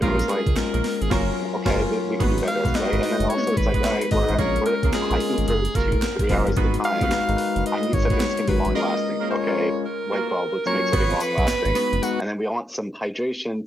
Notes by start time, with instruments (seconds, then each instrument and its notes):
0.01 analog synth bass A#1, tine electric piano G#3 C#4 F4 A#4, horn section A#3 C#4 G#4 A#4, alto saxophone F4, kick, closed hi-hat
0.19 closed hi-hat
0.29 alto saxophone G#4, clap, closed hi-hat
0.47 analog synth bass C#2, kick, closed hi-hat
0.56 analog synth bass A#1, tine electric piano G#3 C#4 F4 A#4, alto saxophone A#4, snare, clap, closed hi-hat
0.73 analog synth bass A#1, horn section A#3 C#4 G#4 A#4, closed hi-hat
0.84 snare, open hi-hat
1.02 analog synth bass G#1, alto saxophone G#4, closed hi-hat
1.10 analog synth bass F#1, tine electric piano F#3 C#4 F4 A#4, horn section A#3 F4 F#4 A#4, alto saxophone A#4, kick, snare, crash
1.65 analog synth bass F#1, tine electric piano F#3 C#4 F4 A#4, horn section A#3 F4 F#4 A#4, kick, snare, crash
2.20 analog synth bass G#1, tine electric piano G#3 D#4 F#4 B4, horn section B3 F#4 G#4 B4, kick, closed hi-hat, crash
2.38 closed hi-hat
2.48 alto saxophone F5, closed hi-hat
2.64 analog synth bass B1, horn section B3 F#4 G#4 B4, kick, closed hi-hat
2.75 analog synth bass G#1, tine electric piano G#3 D#4 F#4 B4, alto saxophone D#5, snare, clap, closed hi-hat
2.92 analog synth bass G#1, tine electric piano G#3 D#4 F#4 B4, closed hi-hat
3.03 open hi-hat
3.20 analog synth bass F#1, closed hi-hat
3.30 alto saxophone C#5, closed hi-hat
3.47 closed hi-hat
3.57 analog synth bass G#1, alto saxophone B4, kick, closed hi-hat
3.74 horn section B3 F#4 G#4 B4, kick, closed hi-hat
3.84 snare, clap, closed hi-hat
4.01 closed hi-hat
4.11 analog synth bass G#1, tine electric piano G#3 D#4 F#4 B4, alto saxophone D#5, kick, open hi-hat
4.29 analog synth bass A1, closed hi-hat
4.38 analog synth bass A#1, tine electric piano G#3 C4 F4 A#4, horn section A#3 C#4 G#4 A#4, alto saxophone C#5, kick, closed hi-hat
4.45 tine electric piano C#4
4.56 closed hi-hat
4.66 alto saxophone A#4, closed hi-hat
4.83 analog synth bass C#2, horn section A#3 C#4 G#4 A#4, kick, closed hi-hat
4.93 analog synth bass A#1, tine electric piano G#3 C#4 F4 A#4, alto saxophone G#4, snare, clap, closed hi-hat
5.10 analog synth bass A#1, tine electric piano G#3 C#4 F4 A#4, closed hi-hat
5.20 open hi-hat
5.38 analog synth bass G#1, closed hi-hat
5.48 analog synth bass F#1, alto saxophone G#4, closed hi-hat
5.65 closed hi-hat
5.75 analog synth bass F#1, horn section A#3 F4 F#4 A#4, alto saxophone A#4, kick, closed hi-hat
5.92 kick, closed hi-hat
6.02 snare, clap, closed hi-hat
6.19 kick, closed hi-hat
6.29 analog synth bass F1, tine electric piano F#3 C#4 F4 A#4, horn section A#3 F4 F#4 A#4, kick, open hi-hat
6.47 analog synth bass G1, closed hi-hat
6.57 analog synth bass G#1, tine electric piano G#3 D#4 F#4 B4, horn section B3 F#4 G#4 B4, kick, closed hi-hat
6.74 closed hi-hat
6.84 alto saxophone F5, closed hi-hat
7.01 analog synth bass B1, horn section B3 F#4 G#4 B4, kick, closed hi-hat
7.11 analog synth bass G#1, tine electric piano G#3 D#4 F#4 B4, snare, clap, closed hi-hat
7.29 analog synth bass G#1, tine electric piano G#3 D#4 F#4 A#4, closed hi-hat
7.36 tine electric piano B4, open hi-hat
7.56 analog synth bass F#1, closed hi-hat
7.66 alto saxophone D#5, closed hi-hat
7.83 closed hi-hat
7.93 analog synth bass G#1, alto saxophone C#5, kick, closed hi-hat
8.10 horn section B3 F#4 G#4 B4, kick, closed hi-hat
8.20 snare, clap, closed hi-hat
8.37 closed hi-hat
8.48 analog synth bass G#1, tine electric piano G#3 D#4 F#4 B4, alto saxophone B4, kick, open hi-hat
8.65 analog synth bass A1, closed hi-hat
8.75 tine electric piano G#3 C#4 F4 A#4, horn section A#3 C#4 G#4 A#4, alto saxophone D#5
9.19 horn section A#3 C#4 G#4 A#4
9.30 tine electric piano G#3 C#4 F4 A#4, alto saxophone C#5
9.47 tine electric piano G#3 C#4 F4 A#4
9.86 alto saxophone A#4
10.11 horn section A#3 F4 F#4 A#4
10.66 tine electric piano F#3 C#4 F4 A#4, horn section A#3 F4 F#4 A#4, alto saxophone C#5
10.93 analog synth bass G#1, horn section B3 F#4 G#4 B4, kick, closed hi-hat, crash
11.10 closed hi-hat
11.20 alto saxophone B4, closed hi-hat, tambourine
11.38 analog synth bass B1, kick, closed hi-hat
11.48 analog synth bass G#1, snare, clap, closed hi-hat, tambourine
11.65 analog synth bass G#1, closed hi-hat
11.75 tine electric piano G#3 B3 D#4 F#4 B4, horn section B3 F#4 G#4 B4, open hi-hat, tambourine
11.93 analog synth bass F#1, closed hi-hat
12.02 tine electric piano G#3 B3 D#4 F#4 B4, alto saxophone F#4, closed hi-hat, tambourine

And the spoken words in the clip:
And it was like, okay, we can do better, right? And then also mm-hmm. it's like, all right, we're on, we're hiking for two, three hours at a time. I need something that's going to be long lasting. Okay, light bulb, let's make something long lasting. And then we want some hydration.